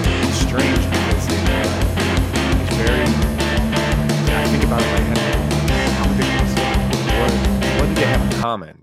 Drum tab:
CC |x-------|--------|--------|--------|
HH |--o-o-o-|o-o-o-o-|o-o-o-o-|o-o-o-o-|
SD |-o-o-o-o|-o-o-o-o|-o-o-o-o|-o-o-o-o|
BD |o-o-o-o-|o-o-o-o-|o-o-o-o-|o-o-o-o-|

CC |x-------|--------|
HH |--o-o-o-|o-o-o-o-|
SD |-o-o-o-o|-o-o-o-o|
BD |o-o-o-o-|o-o-o-o-|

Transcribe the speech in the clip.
It's strange because it uh is very. Oh, I think about it in my head. I'm like, well, how would they cross over? Like, what what do they have in common?